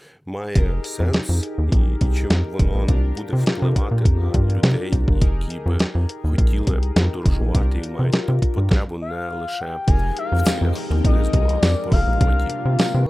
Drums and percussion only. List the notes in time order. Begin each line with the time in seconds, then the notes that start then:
0.55 kick, closed hi-hat
0.84 closed hi-hat
1.13 snare, closed hi-hat
1.43 closed hi-hat
1.72 kick, closed hi-hat
2.01 kick, closed hi-hat
2.17 closed hi-hat
2.30 snare, closed hi-hat
2.59 kick, closed hi-hat
2.88 kick, closed hi-hat
3.17 closed hi-hat
3.46 snare, closed hi-hat
3.76 kick, closed hi-hat
4.05 kick, closed hi-hat
4.34 kick, closed hi-hat
4.50 closed hi-hat
4.63 snare, closed hi-hat
4.93 kick, closed hi-hat
5.08 kick
5.21 kick, closed hi-hat
5.50 closed hi-hat
5.79 snare, closed hi-hat
6.09 closed hi-hat
6.38 kick, closed hi-hat
6.67 kick, closed hi-hat
6.83 closed hi-hat
6.96 snare, closed hi-hat
7.26 kick, closed hi-hat
7.55 kick, closed hi-hat
7.83 closed hi-hat
8.13 snare, closed hi-hat
8.42 kick, closed hi-hat
8.71 kick, snare
9.88 kick, closed hi-hat
10.17 closed hi-hat
10.46 snare, closed hi-hat, tambourine
10.75 open hi-hat
11.05 kick, closed hi-hat
11.33 kick, closed hi-hat
11.49 closed hi-hat
11.63 snare, closed hi-hat, tambourine
11.92 kick, open hi-hat
12.21 kick, closed hi-hat
12.50 closed hi-hat
12.79 snare, closed hi-hat, tambourine